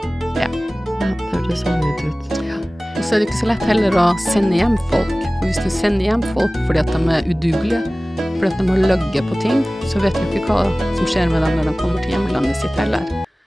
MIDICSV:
0, 0, Header, 1, 6, 480
1, 0, Start_track
1, 0, Key_signature, 4, "major"
1, 0, Tempo, 326619
1, 41, Time_signature, 4, 2, 24, 8
1, 19466, End_track
2, 0, Start_track
2, 0, Title_t, "Mandolin"
2, 0, Program_c, 0, 25
2, 46, Note_on_c, 0, 68, 70
2, 292, Note_off_c, 0, 68, 0
2, 305, Note_on_c, 0, 69, 86
2, 516, Note_off_c, 0, 69, 0
2, 528, Note_on_c, 0, 71, 73
2, 772, Note_off_c, 0, 71, 0
2, 780, Note_on_c, 0, 72, 97
2, 993, Note_off_c, 0, 72, 0
2, 1015, Note_on_c, 0, 71, 68
2, 1254, Note_off_c, 0, 71, 0
2, 1262, Note_on_c, 0, 69, 73
2, 1472, Note_off_c, 0, 69, 0
2, 1476, Note_on_c, 0, 66, 62
2, 1724, Note_off_c, 0, 66, 0
2, 1746, Note_on_c, 0, 69, 92
2, 1953, Note_off_c, 0, 69, 0
2, 1965, Note_on_c, 0, 71, 76
2, 2207, Note_off_c, 0, 71, 0
2, 2218, Note_on_c, 0, 75, 85
2, 2429, Note_off_c, 0, 75, 0
2, 2437, Note_on_c, 0, 78, 87
2, 2669, Note_off_c, 0, 78, 0
2, 2675, Note_on_c, 0, 83, 95
2, 2896, Note_off_c, 0, 83, 0
2, 2904, Note_on_c, 0, 85, 78
2, 3804, Note_off_c, 0, 85, 0
2, 4113, Note_on_c, 0, 78, 89
2, 4333, Note_off_c, 0, 78, 0
2, 4340, Note_on_c, 0, 80, 85
2, 4584, Note_off_c, 0, 80, 0
2, 4590, Note_on_c, 0, 82, 80
2, 4803, Note_off_c, 0, 82, 0
2, 4809, Note_on_c, 0, 83, 93
2, 5065, Note_off_c, 0, 83, 0
2, 5080, Note_on_c, 0, 76, 71
2, 5285, Note_off_c, 0, 76, 0
2, 5291, Note_on_c, 0, 80, 83
2, 5538, Note_off_c, 0, 80, 0
2, 5544, Note_on_c, 0, 83, 105
2, 5753, Note_off_c, 0, 83, 0
2, 5759, Note_on_c, 0, 85, 96
2, 6016, Note_off_c, 0, 85, 0
2, 6022, Note_on_c, 0, 83, 91
2, 6245, Note_off_c, 0, 83, 0
2, 6251, Note_on_c, 0, 81, 80
2, 6502, Note_off_c, 0, 81, 0
2, 6507, Note_on_c, 0, 80, 76
2, 6729, Note_off_c, 0, 80, 0
2, 6741, Note_on_c, 0, 81, 97
2, 6990, Note_off_c, 0, 81, 0
2, 7003, Note_on_c, 0, 73, 67
2, 7217, Note_off_c, 0, 73, 0
2, 7232, Note_on_c, 0, 76, 84
2, 7476, Note_off_c, 0, 76, 0
2, 7487, Note_on_c, 0, 81, 101
2, 7699, Note_off_c, 0, 81, 0
2, 7711, Note_on_c, 0, 80, 77
2, 7955, Note_off_c, 0, 80, 0
2, 7965, Note_on_c, 0, 76, 87
2, 8178, Note_off_c, 0, 76, 0
2, 8178, Note_on_c, 0, 71, 80
2, 8429, Note_off_c, 0, 71, 0
2, 8450, Note_on_c, 0, 68, 74
2, 9098, Note_off_c, 0, 68, 0
2, 9400, Note_on_c, 0, 79, 97
2, 9610, Note_off_c, 0, 79, 0
2, 9616, Note_on_c, 0, 78, 81
2, 10065, Note_off_c, 0, 78, 0
2, 11318, Note_on_c, 0, 79, 111
2, 11534, Note_off_c, 0, 79, 0
2, 12498, Note_on_c, 0, 80, 84
2, 12743, Note_off_c, 0, 80, 0
2, 12749, Note_on_c, 0, 78, 86
2, 12970, Note_off_c, 0, 78, 0
2, 12978, Note_on_c, 0, 76, 89
2, 13230, Note_off_c, 0, 76, 0
2, 13235, Note_on_c, 0, 75, 82
2, 13454, Note_off_c, 0, 75, 0
2, 13460, Note_on_c, 0, 73, 73
2, 13711, Note_off_c, 0, 73, 0
2, 13727, Note_on_c, 0, 69, 86
2, 13940, Note_off_c, 0, 69, 0
2, 13946, Note_on_c, 0, 68, 65
2, 14195, Note_off_c, 0, 68, 0
2, 14198, Note_on_c, 0, 71, 76
2, 14414, Note_off_c, 0, 71, 0
2, 14420, Note_on_c, 0, 73, 93
2, 14672, Note_off_c, 0, 73, 0
2, 14686, Note_on_c, 0, 71, 86
2, 14900, Note_off_c, 0, 71, 0
2, 14907, Note_on_c, 0, 73, 84
2, 15153, Note_off_c, 0, 73, 0
2, 15159, Note_on_c, 0, 69, 85
2, 15377, Note_off_c, 0, 69, 0
2, 15387, Note_on_c, 0, 68, 67
2, 15637, Note_off_c, 0, 68, 0
2, 15641, Note_on_c, 0, 69, 89
2, 15858, Note_off_c, 0, 69, 0
2, 15864, Note_on_c, 0, 71, 76
2, 16116, Note_off_c, 0, 71, 0
2, 16129, Note_on_c, 0, 72, 83
2, 16344, Note_off_c, 0, 72, 0
2, 16351, Note_on_c, 0, 71, 70
2, 16601, Note_off_c, 0, 71, 0
2, 16607, Note_on_c, 0, 69, 76
2, 16824, Note_off_c, 0, 69, 0
2, 16828, Note_on_c, 0, 66, 61
2, 17080, Note_off_c, 0, 66, 0
2, 17087, Note_on_c, 0, 69, 81
2, 17305, Note_off_c, 0, 69, 0
2, 17322, Note_on_c, 0, 75, 102
2, 17569, Note_off_c, 0, 75, 0
2, 17585, Note_on_c, 0, 66, 66
2, 17796, Note_off_c, 0, 66, 0
2, 17801, Note_on_c, 0, 71, 83
2, 18050, Note_off_c, 0, 71, 0
2, 18062, Note_on_c, 0, 75, 85
2, 18276, Note_off_c, 0, 75, 0
2, 18276, Note_on_c, 0, 76, 94
2, 18528, Note_off_c, 0, 76, 0
2, 18542, Note_on_c, 0, 75, 93
2, 18757, Note_off_c, 0, 75, 0
2, 18778, Note_on_c, 0, 78, 76
2, 19021, Note_off_c, 0, 78, 0
2, 19031, Note_on_c, 0, 80, 96
2, 19466, Note_off_c, 0, 80, 0
2, 19466, End_track
3, 0, Start_track
3, 0, Title_t, "Fiddle"
3, 0, Program_c, 1, 110
3, 11542, Note_on_c, 1, 66, 90
3, 12034, Note_on_c, 1, 64, 101
3, 12056, Note_off_c, 1, 66, 0
3, 12277, Note_on_c, 1, 68, 95
3, 12299, Note_off_c, 1, 64, 0
3, 13463, Note_on_c, 1, 69, 103
3, 13485, Note_off_c, 1, 68, 0
3, 14897, Note_off_c, 1, 69, 0
3, 14906, Note_on_c, 1, 69, 102
3, 15384, Note_on_c, 1, 71, 116
3, 15406, Note_off_c, 1, 69, 0
3, 17312, Note_off_c, 1, 71, 0
3, 17330, Note_on_c, 1, 71, 110
3, 18269, Note_on_c, 1, 68, 91
3, 18291, Note_off_c, 1, 71, 0
3, 19016, Note_off_c, 1, 68, 0
3, 19244, Note_on_c, 1, 71, 109
3, 19466, Note_off_c, 1, 71, 0
3, 19466, End_track
4, 0, Start_track
4, 0, Title_t, "Five-string banjo"
4, 0, Program_c, 2, 105
4, 525, Note_on_c, 2, 59, 68
4, 534, Note_on_c, 2, 64, 67
4, 538, Note_off_c, 2, 64, 0
4, 538, Note_on_c, 2, 64, 65
4, 635, Note_off_c, 2, 59, 0
4, 641, Note_off_c, 2, 64, 0
4, 1486, Note_on_c, 2, 59, 63
4, 1493, Note_on_c, 2, 64, 64
4, 1498, Note_off_c, 2, 64, 0
4, 1498, Note_on_c, 2, 64, 64
4, 1593, Note_off_c, 2, 59, 0
4, 1597, Note_off_c, 2, 64, 0
4, 2439, Note_on_c, 2, 59, 65
4, 2444, Note_on_c, 2, 63, 64
4, 2446, Note_on_c, 2, 66, 60
4, 2547, Note_off_c, 2, 59, 0
4, 2549, Note_off_c, 2, 63, 0
4, 2551, Note_off_c, 2, 66, 0
4, 3392, Note_on_c, 2, 61, 69
4, 3398, Note_off_c, 2, 61, 0
4, 3398, Note_on_c, 2, 61, 64
4, 3402, Note_on_c, 2, 64, 61
4, 3505, Note_off_c, 2, 61, 0
4, 3507, Note_off_c, 2, 64, 0
4, 4349, Note_on_c, 2, 59, 64
4, 4359, Note_on_c, 2, 64, 62
4, 4389, Note_off_c, 2, 64, 0
4, 4460, Note_off_c, 2, 59, 0
4, 5314, Note_on_c, 2, 59, 65
4, 5319, Note_on_c, 2, 64, 59
4, 5322, Note_off_c, 2, 64, 0
4, 5322, Note_on_c, 2, 64, 62
4, 5422, Note_off_c, 2, 59, 0
4, 5425, Note_off_c, 2, 64, 0
4, 6275, Note_on_c, 2, 57, 58
4, 6281, Note_on_c, 2, 61, 68
4, 6289, Note_on_c, 2, 64, 69
4, 6381, Note_off_c, 2, 57, 0
4, 6384, Note_off_c, 2, 61, 0
4, 6386, Note_off_c, 2, 64, 0
4, 7234, Note_on_c, 2, 57, 69
4, 7240, Note_on_c, 2, 61, 63
4, 7242, Note_on_c, 2, 64, 61
4, 7341, Note_off_c, 2, 57, 0
4, 7342, Note_off_c, 2, 61, 0
4, 7344, Note_off_c, 2, 64, 0
4, 8182, Note_on_c, 2, 59, 66
4, 8192, Note_on_c, 2, 64, 65
4, 8193, Note_off_c, 2, 64, 0
4, 8193, Note_on_c, 2, 64, 70
4, 8295, Note_off_c, 2, 59, 0
4, 8300, Note_off_c, 2, 64, 0
4, 9143, Note_on_c, 2, 59, 65
4, 9150, Note_on_c, 2, 64, 60
4, 9155, Note_off_c, 2, 64, 0
4, 9155, Note_on_c, 2, 64, 66
4, 9255, Note_off_c, 2, 59, 0
4, 9261, Note_off_c, 2, 64, 0
4, 10102, Note_on_c, 2, 59, 66
4, 10108, Note_on_c, 2, 63, 58
4, 10110, Note_on_c, 2, 66, 66
4, 10215, Note_off_c, 2, 59, 0
4, 10216, Note_off_c, 2, 63, 0
4, 10218, Note_off_c, 2, 66, 0
4, 11067, Note_on_c, 2, 61, 59
4, 11074, Note_off_c, 2, 61, 0
4, 11074, Note_on_c, 2, 61, 62
4, 11081, Note_on_c, 2, 64, 60
4, 11180, Note_off_c, 2, 61, 0
4, 11184, Note_off_c, 2, 64, 0
4, 12025, Note_on_c, 2, 59, 60
4, 12030, Note_on_c, 2, 64, 64
4, 12040, Note_off_c, 2, 64, 0
4, 12040, Note_on_c, 2, 64, 68
4, 12137, Note_off_c, 2, 59, 0
4, 12143, Note_off_c, 2, 64, 0
4, 12986, Note_on_c, 2, 59, 69
4, 12993, Note_on_c, 2, 64, 60
4, 12999, Note_off_c, 2, 64, 0
4, 12999, Note_on_c, 2, 64, 67
4, 13097, Note_off_c, 2, 59, 0
4, 13103, Note_off_c, 2, 64, 0
4, 13952, Note_on_c, 2, 57, 68
4, 13956, Note_on_c, 2, 61, 65
4, 13963, Note_on_c, 2, 64, 63
4, 14061, Note_off_c, 2, 57, 0
4, 14064, Note_off_c, 2, 61, 0
4, 14064, Note_off_c, 2, 64, 0
4, 14909, Note_on_c, 2, 57, 66
4, 14921, Note_on_c, 2, 61, 65
4, 14928, Note_on_c, 2, 64, 68
4, 15023, Note_off_c, 2, 57, 0
4, 15025, Note_off_c, 2, 61, 0
4, 15026, Note_off_c, 2, 64, 0
4, 15876, Note_on_c, 2, 59, 60
4, 15887, Note_on_c, 2, 64, 69
4, 15889, Note_off_c, 2, 64, 0
4, 15889, Note_on_c, 2, 64, 64
4, 15987, Note_off_c, 2, 59, 0
4, 15992, Note_off_c, 2, 64, 0
4, 16847, Note_on_c, 2, 59, 63
4, 16851, Note_on_c, 2, 64, 61
4, 16858, Note_off_c, 2, 64, 0
4, 16858, Note_on_c, 2, 64, 69
4, 16953, Note_off_c, 2, 59, 0
4, 16956, Note_off_c, 2, 64, 0
4, 17811, Note_on_c, 2, 59, 66
4, 17820, Note_on_c, 2, 66, 64
4, 17823, Note_on_c, 2, 63, 60
4, 17918, Note_off_c, 2, 59, 0
4, 17921, Note_off_c, 2, 63, 0
4, 17922, Note_off_c, 2, 66, 0
4, 18773, Note_on_c, 2, 61, 64
4, 18781, Note_on_c, 2, 64, 62
4, 18782, Note_off_c, 2, 61, 0
4, 18782, Note_on_c, 2, 61, 62
4, 18885, Note_off_c, 2, 61, 0
4, 18885, Note_off_c, 2, 64, 0
4, 19466, End_track
5, 0, Start_track
5, 0, Title_t, "Steel-string acoustic guitar"
5, 0, Program_c, 3, 25
5, 36, Note_on_c, 3, 40, 90
5, 511, Note_on_c, 3, 52, 89
5, 525, Note_on_c, 3, 56, 98
5, 533, Note_on_c, 3, 59, 89
5, 546, Note_on_c, 3, 64, 111
5, 755, Note_off_c, 3, 64, 0
5, 761, Note_off_c, 3, 52, 0
5, 768, Note_off_c, 3, 56, 0
5, 772, Note_off_c, 3, 59, 0
5, 773, Note_on_c, 3, 64, 61
5, 808, Note_on_c, 3, 59, 55
5, 950, Note_off_c, 3, 40, 0
5, 987, Note_off_c, 3, 64, 0
5, 1002, Note_on_c, 3, 44, 77
5, 1004, Note_off_c, 3, 59, 0
5, 1455, Note_off_c, 3, 44, 0
5, 1479, Note_on_c, 3, 45, 94
5, 1932, Note_off_c, 3, 45, 0
5, 1966, Note_on_c, 3, 47, 92
5, 2416, Note_on_c, 3, 54, 84
5, 2431, Note_on_c, 3, 59, 87
5, 2440, Note_on_c, 3, 63, 96
5, 2450, Note_on_c, 3, 66, 91
5, 2871, Note_off_c, 3, 47, 0
5, 2879, Note_off_c, 3, 54, 0
5, 2887, Note_off_c, 3, 59, 0
5, 2891, Note_off_c, 3, 63, 0
5, 2896, Note_off_c, 3, 66, 0
5, 2912, Note_on_c, 3, 49, 73
5, 3375, Note_on_c, 3, 52, 93
5, 3386, Note_on_c, 3, 56, 91
5, 3398, Note_on_c, 3, 61, 102
5, 3405, Note_on_c, 3, 64, 92
5, 3823, Note_off_c, 3, 49, 0
5, 3837, Note_off_c, 3, 52, 0
5, 3843, Note_off_c, 3, 56, 0
5, 3848, Note_off_c, 3, 61, 0
5, 3852, Note_off_c, 3, 64, 0
5, 3859, Note_on_c, 3, 40, 86
5, 4333, Note_on_c, 3, 52, 80
5, 4346, Note_on_c, 3, 56, 82
5, 4357, Note_on_c, 3, 59, 88
5, 4364, Note_on_c, 3, 64, 84
5, 4572, Note_off_c, 3, 64, 0
5, 4585, Note_off_c, 3, 52, 0
5, 4590, Note_on_c, 3, 64, 56
5, 4591, Note_off_c, 3, 56, 0
5, 4597, Note_off_c, 3, 59, 0
5, 4619, Note_on_c, 3, 59, 51
5, 4775, Note_off_c, 3, 40, 0
5, 4809, Note_off_c, 3, 64, 0
5, 4823, Note_off_c, 3, 59, 0
5, 4824, Note_on_c, 3, 47, 82
5, 5295, Note_on_c, 3, 52, 84
5, 5305, Note_on_c, 3, 56, 98
5, 5317, Note_on_c, 3, 59, 94
5, 5323, Note_on_c, 3, 64, 98
5, 5534, Note_off_c, 3, 64, 0
5, 5546, Note_off_c, 3, 52, 0
5, 5550, Note_off_c, 3, 56, 0
5, 5551, Note_on_c, 3, 64, 61
5, 5556, Note_off_c, 3, 59, 0
5, 5580, Note_on_c, 3, 59, 46
5, 5738, Note_off_c, 3, 47, 0
5, 5769, Note_off_c, 3, 64, 0
5, 5776, Note_on_c, 3, 45, 82
5, 5783, Note_off_c, 3, 59, 0
5, 6256, Note_on_c, 3, 52, 78
5, 6263, Note_on_c, 3, 57, 90
5, 6277, Note_on_c, 3, 61, 93
5, 6288, Note_on_c, 3, 64, 97
5, 6694, Note_off_c, 3, 45, 0
5, 6716, Note_off_c, 3, 52, 0
5, 6720, Note_off_c, 3, 57, 0
5, 6726, Note_off_c, 3, 61, 0
5, 6732, Note_off_c, 3, 64, 0
5, 7203, Note_on_c, 3, 52, 83
5, 7219, Note_on_c, 3, 57, 82
5, 7231, Note_on_c, 3, 61, 96
5, 7236, Note_on_c, 3, 64, 103
5, 7442, Note_off_c, 3, 64, 0
5, 7459, Note_off_c, 3, 52, 0
5, 7460, Note_on_c, 3, 64, 57
5, 7467, Note_off_c, 3, 57, 0
5, 7473, Note_off_c, 3, 61, 0
5, 7488, Note_on_c, 3, 61, 51
5, 7683, Note_off_c, 3, 64, 0
5, 7695, Note_on_c, 3, 40, 95
5, 7697, Note_off_c, 3, 61, 0
5, 8165, Note_on_c, 3, 52, 87
5, 8175, Note_on_c, 3, 56, 92
5, 8186, Note_on_c, 3, 59, 98
5, 8194, Note_on_c, 3, 64, 84
5, 8407, Note_off_c, 3, 64, 0
5, 8420, Note_off_c, 3, 52, 0
5, 8425, Note_off_c, 3, 56, 0
5, 8425, Note_on_c, 3, 64, 58
5, 8430, Note_off_c, 3, 59, 0
5, 8452, Note_on_c, 3, 59, 48
5, 8613, Note_off_c, 3, 40, 0
5, 8645, Note_off_c, 3, 64, 0
5, 8659, Note_off_c, 3, 59, 0
5, 8659, Note_on_c, 3, 44, 72
5, 9118, Note_off_c, 3, 44, 0
5, 9139, Note_on_c, 3, 45, 87
5, 9598, Note_off_c, 3, 45, 0
5, 9613, Note_on_c, 3, 47, 91
5, 10092, Note_on_c, 3, 54, 90
5, 10100, Note_on_c, 3, 59, 75
5, 10109, Note_on_c, 3, 63, 92
5, 10120, Note_on_c, 3, 66, 89
5, 10323, Note_off_c, 3, 66, 0
5, 10340, Note_on_c, 3, 66, 60
5, 10344, Note_off_c, 3, 54, 0
5, 10347, Note_off_c, 3, 59, 0
5, 10352, Note_off_c, 3, 63, 0
5, 10374, Note_on_c, 3, 63, 46
5, 10532, Note_off_c, 3, 47, 0
5, 10563, Note_off_c, 3, 66, 0
5, 10580, Note_off_c, 3, 63, 0
5, 10580, Note_on_c, 3, 49, 82
5, 11047, Note_on_c, 3, 52, 87
5, 11057, Note_on_c, 3, 56, 97
5, 11068, Note_on_c, 3, 61, 86
5, 11078, Note_on_c, 3, 64, 112
5, 11297, Note_off_c, 3, 64, 0
5, 11301, Note_off_c, 3, 52, 0
5, 11306, Note_off_c, 3, 56, 0
5, 11312, Note_off_c, 3, 61, 0
5, 11314, Note_on_c, 3, 64, 68
5, 11343, Note_on_c, 3, 61, 42
5, 11496, Note_off_c, 3, 49, 0
5, 11530, Note_off_c, 3, 64, 0
5, 11539, Note_on_c, 3, 40, 86
5, 11545, Note_off_c, 3, 61, 0
5, 12006, Note_on_c, 3, 52, 92
5, 12016, Note_on_c, 3, 56, 91
5, 12029, Note_on_c, 3, 59, 80
5, 12035, Note_on_c, 3, 64, 86
5, 12253, Note_off_c, 3, 64, 0
5, 12261, Note_off_c, 3, 52, 0
5, 12266, Note_off_c, 3, 56, 0
5, 12271, Note_on_c, 3, 64, 61
5, 12272, Note_off_c, 3, 59, 0
5, 12305, Note_on_c, 3, 59, 54
5, 12456, Note_off_c, 3, 40, 0
5, 12489, Note_off_c, 3, 64, 0
5, 12506, Note_off_c, 3, 59, 0
5, 12508, Note_on_c, 3, 42, 75
5, 12963, Note_off_c, 3, 42, 0
5, 12986, Note_on_c, 3, 44, 95
5, 13442, Note_off_c, 3, 44, 0
5, 13473, Note_on_c, 3, 45, 91
5, 13956, Note_on_c, 3, 52, 77
5, 13963, Note_on_c, 3, 57, 85
5, 13973, Note_on_c, 3, 61, 98
5, 13983, Note_on_c, 3, 64, 94
5, 14385, Note_off_c, 3, 45, 0
5, 14408, Note_off_c, 3, 52, 0
5, 14412, Note_off_c, 3, 57, 0
5, 14417, Note_off_c, 3, 61, 0
5, 14422, Note_off_c, 3, 64, 0
5, 14434, Note_on_c, 3, 40, 75
5, 14901, Note_on_c, 3, 52, 91
5, 14913, Note_on_c, 3, 57, 96
5, 14919, Note_on_c, 3, 61, 99
5, 14929, Note_on_c, 3, 64, 92
5, 15138, Note_off_c, 3, 64, 0
5, 15150, Note_off_c, 3, 52, 0
5, 15156, Note_off_c, 3, 57, 0
5, 15156, Note_on_c, 3, 64, 64
5, 15160, Note_off_c, 3, 61, 0
5, 15188, Note_on_c, 3, 61, 53
5, 15346, Note_off_c, 3, 40, 0
5, 15374, Note_off_c, 3, 64, 0
5, 15385, Note_on_c, 3, 40, 99
5, 15390, Note_off_c, 3, 61, 0
5, 15852, Note_on_c, 3, 52, 85
5, 15860, Note_on_c, 3, 56, 97
5, 15871, Note_on_c, 3, 59, 101
5, 15880, Note_on_c, 3, 64, 80
5, 16304, Note_off_c, 3, 40, 0
5, 16319, Note_off_c, 3, 52, 0
5, 16323, Note_off_c, 3, 56, 0
5, 16329, Note_off_c, 3, 59, 0
5, 16333, Note_off_c, 3, 64, 0
5, 16349, Note_on_c, 3, 44, 78
5, 16809, Note_off_c, 3, 44, 0
5, 16832, Note_on_c, 3, 45, 97
5, 17291, Note_off_c, 3, 45, 0
5, 17327, Note_on_c, 3, 47, 90
5, 17796, Note_on_c, 3, 54, 85
5, 17806, Note_on_c, 3, 59, 78
5, 17819, Note_on_c, 3, 63, 90
5, 17825, Note_on_c, 3, 66, 91
5, 18037, Note_off_c, 3, 66, 0
5, 18045, Note_off_c, 3, 54, 0
5, 18050, Note_off_c, 3, 59, 0
5, 18055, Note_on_c, 3, 66, 60
5, 18056, Note_off_c, 3, 63, 0
5, 18085, Note_on_c, 3, 63, 49
5, 18241, Note_off_c, 3, 47, 0
5, 18270, Note_off_c, 3, 66, 0
5, 18275, Note_on_c, 3, 49, 74
5, 18285, Note_off_c, 3, 63, 0
5, 18749, Note_on_c, 3, 52, 99
5, 18762, Note_on_c, 3, 56, 95
5, 18772, Note_on_c, 3, 61, 99
5, 18776, Note_on_c, 3, 64, 95
5, 18987, Note_off_c, 3, 64, 0
5, 19004, Note_off_c, 3, 52, 0
5, 19004, Note_on_c, 3, 64, 66
5, 19010, Note_off_c, 3, 56, 0
5, 19015, Note_off_c, 3, 61, 0
5, 19033, Note_on_c, 3, 61, 47
5, 19198, Note_off_c, 3, 49, 0
5, 19228, Note_off_c, 3, 64, 0
5, 19242, Note_off_c, 3, 61, 0
5, 19247, Note_on_c, 3, 40, 84
5, 19466, Note_off_c, 3, 40, 0
5, 19466, End_track
6, 0, Start_track
6, 0, Title_t, "Upright bass"
6, 0, Program_c, 4, 32
6, 44, Note_on_c, 4, 28, 85
6, 806, Note_off_c, 4, 28, 0
6, 1005, Note_on_c, 4, 35, 82
6, 1765, Note_off_c, 4, 35, 0
6, 1961, Note_on_c, 4, 35, 94
6, 2721, Note_off_c, 4, 35, 0
6, 2915, Note_on_c, 4, 37, 88
6, 3676, Note_off_c, 4, 37, 0
6, 3860, Note_on_c, 4, 40, 89
6, 4627, Note_off_c, 4, 40, 0
6, 4823, Note_on_c, 4, 37, 88
6, 5231, Note_off_c, 4, 37, 0
6, 5305, Note_on_c, 4, 35, 87
6, 5712, Note_off_c, 4, 35, 0
6, 5786, Note_on_c, 4, 33, 84
6, 6551, Note_off_c, 4, 33, 0
6, 6742, Note_on_c, 4, 28, 82
6, 7508, Note_off_c, 4, 28, 0
6, 7696, Note_on_c, 4, 28, 88
6, 8464, Note_off_c, 4, 28, 0
6, 8664, Note_on_c, 4, 35, 89
6, 9429, Note_off_c, 4, 35, 0
6, 9620, Note_on_c, 4, 35, 87
6, 10387, Note_off_c, 4, 35, 0
6, 10582, Note_on_c, 4, 37, 96
6, 11349, Note_off_c, 4, 37, 0
6, 11540, Note_on_c, 4, 40, 92
6, 12307, Note_off_c, 4, 40, 0
6, 12506, Note_on_c, 4, 35, 94
6, 13272, Note_off_c, 4, 35, 0
6, 13461, Note_on_c, 4, 33, 97
6, 14229, Note_off_c, 4, 33, 0
6, 14428, Note_on_c, 4, 28, 92
6, 15195, Note_off_c, 4, 28, 0
6, 15387, Note_on_c, 4, 28, 96
6, 16156, Note_off_c, 4, 28, 0
6, 16353, Note_on_c, 4, 35, 92
6, 17122, Note_off_c, 4, 35, 0
6, 17320, Note_on_c, 4, 35, 83
6, 18088, Note_off_c, 4, 35, 0
6, 18286, Note_on_c, 4, 37, 102
6, 19055, Note_off_c, 4, 37, 0
6, 19253, Note_on_c, 4, 40, 96
6, 19466, Note_off_c, 4, 40, 0
6, 19466, End_track
0, 0, End_of_file